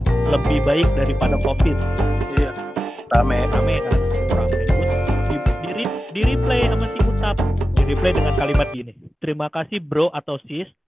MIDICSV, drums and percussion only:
0, 0, Header, 1, 2, 480
1, 0, Start_track
1, 0, Key_signature, -1, "major"
1, 0, Tempo, 770218
1, 41, Time_signature, 4, 2, 24, 8
1, 5447, End_track
2, 0, Start_track
2, 0, Title_t, "Drums"
2, 40, Note_on_c, 9, 36, 111
2, 40, Note_on_c, 9, 42, 89
2, 102, Note_off_c, 9, 36, 0
2, 102, Note_off_c, 9, 42, 0
2, 183, Note_on_c, 9, 42, 54
2, 245, Note_off_c, 9, 42, 0
2, 279, Note_on_c, 9, 42, 71
2, 282, Note_on_c, 9, 60, 48
2, 341, Note_off_c, 9, 42, 0
2, 344, Note_off_c, 9, 60, 0
2, 418, Note_on_c, 9, 42, 52
2, 480, Note_off_c, 9, 42, 0
2, 517, Note_on_c, 9, 37, 100
2, 518, Note_on_c, 9, 42, 100
2, 518, Note_on_c, 9, 60, 62
2, 521, Note_on_c, 9, 36, 113
2, 580, Note_off_c, 9, 37, 0
2, 580, Note_off_c, 9, 42, 0
2, 580, Note_off_c, 9, 60, 0
2, 583, Note_off_c, 9, 36, 0
2, 658, Note_on_c, 9, 42, 55
2, 721, Note_off_c, 9, 42, 0
2, 757, Note_on_c, 9, 42, 72
2, 763, Note_on_c, 9, 61, 69
2, 819, Note_off_c, 9, 42, 0
2, 826, Note_off_c, 9, 61, 0
2, 889, Note_on_c, 9, 42, 46
2, 901, Note_on_c, 9, 60, 74
2, 951, Note_off_c, 9, 42, 0
2, 964, Note_off_c, 9, 60, 0
2, 993, Note_on_c, 9, 42, 98
2, 998, Note_on_c, 9, 36, 123
2, 1055, Note_off_c, 9, 42, 0
2, 1061, Note_off_c, 9, 36, 0
2, 1129, Note_on_c, 9, 42, 58
2, 1191, Note_off_c, 9, 42, 0
2, 1237, Note_on_c, 9, 60, 67
2, 1238, Note_on_c, 9, 42, 71
2, 1300, Note_off_c, 9, 60, 0
2, 1301, Note_off_c, 9, 42, 0
2, 1375, Note_on_c, 9, 60, 65
2, 1377, Note_on_c, 9, 42, 50
2, 1437, Note_off_c, 9, 60, 0
2, 1440, Note_off_c, 9, 42, 0
2, 1475, Note_on_c, 9, 42, 83
2, 1476, Note_on_c, 9, 37, 114
2, 1479, Note_on_c, 9, 36, 93
2, 1538, Note_off_c, 9, 37, 0
2, 1538, Note_off_c, 9, 42, 0
2, 1541, Note_off_c, 9, 36, 0
2, 1613, Note_on_c, 9, 42, 55
2, 1675, Note_off_c, 9, 42, 0
2, 1719, Note_on_c, 9, 46, 94
2, 1725, Note_on_c, 9, 61, 69
2, 1781, Note_off_c, 9, 46, 0
2, 1788, Note_off_c, 9, 61, 0
2, 1864, Note_on_c, 9, 42, 52
2, 1927, Note_off_c, 9, 42, 0
2, 1959, Note_on_c, 9, 42, 87
2, 1962, Note_on_c, 9, 36, 114
2, 2021, Note_off_c, 9, 42, 0
2, 2024, Note_off_c, 9, 36, 0
2, 2099, Note_on_c, 9, 42, 52
2, 2162, Note_off_c, 9, 42, 0
2, 2199, Note_on_c, 9, 42, 76
2, 2204, Note_on_c, 9, 60, 48
2, 2262, Note_off_c, 9, 42, 0
2, 2266, Note_off_c, 9, 60, 0
2, 2345, Note_on_c, 9, 42, 49
2, 2407, Note_off_c, 9, 42, 0
2, 2436, Note_on_c, 9, 60, 65
2, 2444, Note_on_c, 9, 36, 118
2, 2445, Note_on_c, 9, 37, 103
2, 2445, Note_on_c, 9, 42, 103
2, 2498, Note_off_c, 9, 60, 0
2, 2506, Note_off_c, 9, 36, 0
2, 2507, Note_off_c, 9, 37, 0
2, 2507, Note_off_c, 9, 42, 0
2, 2584, Note_on_c, 9, 42, 57
2, 2647, Note_off_c, 9, 42, 0
2, 2683, Note_on_c, 9, 42, 81
2, 2688, Note_on_c, 9, 61, 78
2, 2745, Note_off_c, 9, 42, 0
2, 2750, Note_off_c, 9, 61, 0
2, 2819, Note_on_c, 9, 42, 47
2, 2821, Note_on_c, 9, 60, 70
2, 2882, Note_off_c, 9, 42, 0
2, 2884, Note_off_c, 9, 60, 0
2, 2924, Note_on_c, 9, 36, 111
2, 2924, Note_on_c, 9, 42, 93
2, 2986, Note_off_c, 9, 36, 0
2, 2987, Note_off_c, 9, 42, 0
2, 3061, Note_on_c, 9, 42, 56
2, 3123, Note_off_c, 9, 42, 0
2, 3168, Note_on_c, 9, 42, 76
2, 3168, Note_on_c, 9, 60, 64
2, 3230, Note_off_c, 9, 42, 0
2, 3231, Note_off_c, 9, 60, 0
2, 3303, Note_on_c, 9, 60, 66
2, 3310, Note_on_c, 9, 42, 50
2, 3366, Note_off_c, 9, 60, 0
2, 3372, Note_off_c, 9, 42, 0
2, 3404, Note_on_c, 9, 36, 93
2, 3406, Note_on_c, 9, 42, 75
2, 3407, Note_on_c, 9, 37, 102
2, 3466, Note_off_c, 9, 36, 0
2, 3469, Note_off_c, 9, 37, 0
2, 3469, Note_off_c, 9, 42, 0
2, 3548, Note_on_c, 9, 42, 52
2, 3610, Note_off_c, 9, 42, 0
2, 3644, Note_on_c, 9, 61, 67
2, 3651, Note_on_c, 9, 46, 90
2, 3707, Note_off_c, 9, 61, 0
2, 3713, Note_off_c, 9, 46, 0
2, 3794, Note_on_c, 9, 42, 58
2, 3856, Note_off_c, 9, 42, 0
2, 3885, Note_on_c, 9, 36, 115
2, 3889, Note_on_c, 9, 42, 84
2, 3947, Note_off_c, 9, 36, 0
2, 3951, Note_off_c, 9, 42, 0
2, 4026, Note_on_c, 9, 42, 53
2, 4088, Note_off_c, 9, 42, 0
2, 4117, Note_on_c, 9, 60, 43
2, 4126, Note_on_c, 9, 42, 72
2, 4179, Note_off_c, 9, 60, 0
2, 4188, Note_off_c, 9, 42, 0
2, 4266, Note_on_c, 9, 42, 47
2, 4328, Note_off_c, 9, 42, 0
2, 4358, Note_on_c, 9, 60, 68
2, 4365, Note_on_c, 9, 36, 124
2, 4366, Note_on_c, 9, 37, 108
2, 4366, Note_on_c, 9, 42, 100
2, 4420, Note_off_c, 9, 60, 0
2, 4427, Note_off_c, 9, 36, 0
2, 4428, Note_off_c, 9, 37, 0
2, 4428, Note_off_c, 9, 42, 0
2, 4505, Note_on_c, 9, 42, 63
2, 4568, Note_off_c, 9, 42, 0
2, 4602, Note_on_c, 9, 42, 81
2, 4606, Note_on_c, 9, 61, 71
2, 4665, Note_off_c, 9, 42, 0
2, 4668, Note_off_c, 9, 61, 0
2, 4739, Note_on_c, 9, 42, 47
2, 4741, Note_on_c, 9, 60, 69
2, 4801, Note_off_c, 9, 42, 0
2, 4804, Note_off_c, 9, 60, 0
2, 4843, Note_on_c, 9, 36, 127
2, 4846, Note_on_c, 9, 42, 97
2, 4906, Note_off_c, 9, 36, 0
2, 4908, Note_off_c, 9, 42, 0
2, 4982, Note_on_c, 9, 42, 54
2, 5044, Note_off_c, 9, 42, 0
2, 5079, Note_on_c, 9, 60, 68
2, 5088, Note_on_c, 9, 42, 84
2, 5141, Note_off_c, 9, 60, 0
2, 5151, Note_off_c, 9, 42, 0
2, 5220, Note_on_c, 9, 60, 65
2, 5228, Note_on_c, 9, 42, 52
2, 5282, Note_off_c, 9, 60, 0
2, 5291, Note_off_c, 9, 42, 0
2, 5324, Note_on_c, 9, 36, 98
2, 5327, Note_on_c, 9, 42, 77
2, 5328, Note_on_c, 9, 37, 115
2, 5387, Note_off_c, 9, 36, 0
2, 5389, Note_off_c, 9, 42, 0
2, 5390, Note_off_c, 9, 37, 0
2, 5447, End_track
0, 0, End_of_file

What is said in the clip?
lebih baik daripada COVID. Iya. Rame. rame kan oh rame terus di di, di replay sama si Utap di replay dengan kalimat gini terima kasih bro atau sis